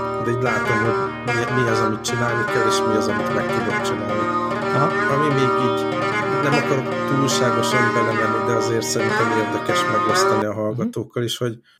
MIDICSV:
0, 0, Header, 1, 3, 480
1, 0, Start_track
1, 0, Tempo, 404040
1, 2938, Time_signature, 7, 2, 24, 8
1, 6767, Tempo, 398936
1, 12450, End_track
2, 0, Start_track
2, 0, Title_t, "Sitar"
2, 0, Program_c, 0, 104
2, 0, Note_on_c, 0, 55, 80
2, 51, Note_on_c, 0, 63, 37
2, 245, Note_off_c, 0, 55, 0
2, 273, Note_off_c, 0, 63, 0
2, 293, Note_on_c, 0, 63, 40
2, 515, Note_off_c, 0, 63, 0
2, 547, Note_on_c, 0, 58, 98
2, 768, Note_off_c, 0, 58, 0
2, 773, Note_on_c, 0, 56, 88
2, 1003, Note_off_c, 0, 56, 0
2, 1008, Note_on_c, 0, 55, 75
2, 1234, Note_off_c, 0, 55, 0
2, 1259, Note_on_c, 0, 63, 40
2, 1480, Note_off_c, 0, 63, 0
2, 1515, Note_on_c, 0, 58, 107
2, 1659, Note_off_c, 0, 58, 0
2, 1673, Note_on_c, 0, 58, 68
2, 1734, Note_off_c, 0, 58, 0
2, 1753, Note_on_c, 0, 56, 86
2, 1982, Note_off_c, 0, 56, 0
2, 1987, Note_on_c, 0, 55, 76
2, 2206, Note_off_c, 0, 55, 0
2, 2471, Note_on_c, 0, 58, 91
2, 2708, Note_off_c, 0, 58, 0
2, 2713, Note_on_c, 0, 56, 91
2, 2937, Note_on_c, 0, 63, 37
2, 2938, Note_off_c, 0, 56, 0
2, 2942, Note_on_c, 0, 55, 83
2, 3054, Note_off_c, 0, 63, 0
2, 3068, Note_on_c, 0, 63, 36
2, 3169, Note_off_c, 0, 63, 0
2, 3183, Note_on_c, 0, 63, 39
2, 3282, Note_off_c, 0, 63, 0
2, 3296, Note_on_c, 0, 63, 34
2, 3409, Note_off_c, 0, 63, 0
2, 3423, Note_on_c, 0, 63, 38
2, 3526, Note_off_c, 0, 63, 0
2, 3540, Note_on_c, 0, 63, 37
2, 3613, Note_off_c, 0, 55, 0
2, 3666, Note_on_c, 0, 56, 78
2, 3762, Note_off_c, 0, 63, 0
2, 3774, Note_off_c, 0, 56, 0
2, 3790, Note_on_c, 0, 53, 76
2, 3907, Note_off_c, 0, 53, 0
2, 3917, Note_on_c, 0, 55, 84
2, 4019, Note_off_c, 0, 55, 0
2, 4033, Note_on_c, 0, 53, 76
2, 4137, Note_off_c, 0, 53, 0
2, 4144, Note_on_c, 0, 55, 99
2, 4264, Note_off_c, 0, 55, 0
2, 4277, Note_on_c, 0, 58, 91
2, 4390, Note_off_c, 0, 58, 0
2, 4394, Note_on_c, 0, 56, 99
2, 4504, Note_off_c, 0, 56, 0
2, 4509, Note_on_c, 0, 55, 78
2, 4615, Note_off_c, 0, 55, 0
2, 4627, Note_on_c, 0, 63, 46
2, 4720, Note_off_c, 0, 63, 0
2, 4735, Note_on_c, 0, 63, 38
2, 4858, Note_on_c, 0, 53, 85
2, 4958, Note_off_c, 0, 63, 0
2, 4982, Note_on_c, 0, 63, 36
2, 5097, Note_off_c, 0, 63, 0
2, 5111, Note_on_c, 0, 63, 36
2, 5217, Note_off_c, 0, 63, 0
2, 5231, Note_on_c, 0, 63, 40
2, 5349, Note_off_c, 0, 53, 0
2, 5354, Note_on_c, 0, 55, 89
2, 5404, Note_off_c, 0, 55, 0
2, 5409, Note_on_c, 0, 56, 74
2, 5446, Note_off_c, 0, 63, 0
2, 5478, Note_off_c, 0, 56, 0
2, 5483, Note_on_c, 0, 55, 87
2, 5696, Note_on_c, 0, 63, 36
2, 5815, Note_off_c, 0, 55, 0
2, 5819, Note_on_c, 0, 56, 86
2, 5917, Note_off_c, 0, 63, 0
2, 5941, Note_on_c, 0, 63, 46
2, 6047, Note_off_c, 0, 63, 0
2, 6061, Note_on_c, 0, 63, 40
2, 6165, Note_off_c, 0, 63, 0
2, 6180, Note_on_c, 0, 63, 40
2, 6298, Note_off_c, 0, 56, 0
2, 6303, Note_on_c, 0, 55, 96
2, 6397, Note_off_c, 0, 63, 0
2, 6421, Note_on_c, 0, 63, 40
2, 6521, Note_off_c, 0, 63, 0
2, 6536, Note_on_c, 0, 63, 42
2, 6636, Note_off_c, 0, 63, 0
2, 6650, Note_on_c, 0, 63, 40
2, 6872, Note_off_c, 0, 63, 0
2, 6904, Note_on_c, 0, 63, 36
2, 7028, Note_off_c, 0, 55, 0
2, 7033, Note_on_c, 0, 53, 91
2, 7121, Note_off_c, 0, 63, 0
2, 7144, Note_off_c, 0, 53, 0
2, 7151, Note_on_c, 0, 55, 98
2, 7264, Note_off_c, 0, 55, 0
2, 7274, Note_on_c, 0, 56, 94
2, 7385, Note_off_c, 0, 56, 0
2, 7396, Note_on_c, 0, 55, 80
2, 7516, Note_on_c, 0, 63, 43
2, 7631, Note_off_c, 0, 55, 0
2, 7651, Note_on_c, 0, 56, 94
2, 7728, Note_off_c, 0, 63, 0
2, 7754, Note_off_c, 0, 56, 0
2, 7760, Note_on_c, 0, 58, 119
2, 7858, Note_off_c, 0, 58, 0
2, 7880, Note_on_c, 0, 55, 83
2, 7977, Note_on_c, 0, 63, 44
2, 7979, Note_off_c, 0, 55, 0
2, 8161, Note_on_c, 0, 55, 63
2, 8198, Note_off_c, 0, 63, 0
2, 8222, Note_off_c, 0, 55, 0
2, 8233, Note_on_c, 0, 53, 92
2, 8469, Note_on_c, 0, 63, 40
2, 8572, Note_off_c, 0, 63, 0
2, 8587, Note_on_c, 0, 63, 44
2, 8701, Note_off_c, 0, 53, 0
2, 8706, Note_on_c, 0, 55, 101
2, 8804, Note_off_c, 0, 63, 0
2, 8826, Note_on_c, 0, 63, 44
2, 8932, Note_off_c, 0, 63, 0
2, 8946, Note_on_c, 0, 63, 42
2, 9054, Note_off_c, 0, 63, 0
2, 9068, Note_on_c, 0, 63, 39
2, 9147, Note_off_c, 0, 55, 0
2, 9192, Note_on_c, 0, 56, 110
2, 9285, Note_off_c, 0, 63, 0
2, 9300, Note_on_c, 0, 63, 43
2, 9402, Note_off_c, 0, 63, 0
2, 9417, Note_on_c, 0, 63, 40
2, 9525, Note_off_c, 0, 63, 0
2, 9540, Note_on_c, 0, 63, 42
2, 9665, Note_off_c, 0, 56, 0
2, 9670, Note_on_c, 0, 55, 95
2, 9761, Note_off_c, 0, 63, 0
2, 9774, Note_on_c, 0, 63, 45
2, 9884, Note_off_c, 0, 63, 0
2, 9898, Note_on_c, 0, 63, 44
2, 9998, Note_off_c, 0, 63, 0
2, 10012, Note_on_c, 0, 63, 38
2, 10123, Note_off_c, 0, 63, 0
2, 10138, Note_on_c, 0, 63, 36
2, 10236, Note_off_c, 0, 63, 0
2, 10250, Note_on_c, 0, 63, 44
2, 10334, Note_off_c, 0, 55, 0
2, 10365, Note_off_c, 0, 63, 0
2, 10379, Note_on_c, 0, 63, 39
2, 10481, Note_off_c, 0, 63, 0
2, 10495, Note_on_c, 0, 63, 43
2, 10598, Note_off_c, 0, 63, 0
2, 10613, Note_on_c, 0, 63, 36
2, 10730, Note_on_c, 0, 55, 97
2, 10836, Note_off_c, 0, 63, 0
2, 10845, Note_off_c, 0, 55, 0
2, 10850, Note_on_c, 0, 58, 115
2, 10983, Note_on_c, 0, 63, 40
2, 11088, Note_off_c, 0, 63, 0
2, 11102, Note_on_c, 0, 63, 43
2, 11320, Note_off_c, 0, 63, 0
2, 11341, Note_on_c, 0, 63, 42
2, 11408, Note_off_c, 0, 58, 0
2, 11441, Note_off_c, 0, 63, 0
2, 11455, Note_on_c, 0, 63, 42
2, 11569, Note_on_c, 0, 53, 99
2, 11676, Note_off_c, 0, 63, 0
2, 11699, Note_on_c, 0, 63, 38
2, 11802, Note_off_c, 0, 63, 0
2, 11817, Note_on_c, 0, 63, 42
2, 11926, Note_off_c, 0, 63, 0
2, 11940, Note_on_c, 0, 63, 45
2, 12049, Note_off_c, 0, 53, 0
2, 12053, Note_on_c, 0, 55, 106
2, 12157, Note_off_c, 0, 63, 0
2, 12301, Note_on_c, 0, 63, 45
2, 12395, Note_off_c, 0, 63, 0
2, 12409, Note_on_c, 0, 63, 40
2, 12450, Note_off_c, 0, 55, 0
2, 12450, Note_off_c, 0, 63, 0
2, 12450, End_track
3, 0, Start_track
3, 0, Title_t, "Harmonium"
3, 0, Program_c, 1, 20
3, 0, Note_on_c, 1, 39, 67
3, 0, Note_on_c, 1, 46, 68
3, 2929, Note_off_c, 1, 39, 0
3, 2930, Note_off_c, 1, 46, 0
3, 2946, Note_on_c, 1, 39, 70
3, 2948, Note_on_c, 1, 46, 72
3, 12450, Note_off_c, 1, 39, 0
3, 12450, Note_off_c, 1, 46, 0
3, 12450, End_track
0, 0, End_of_file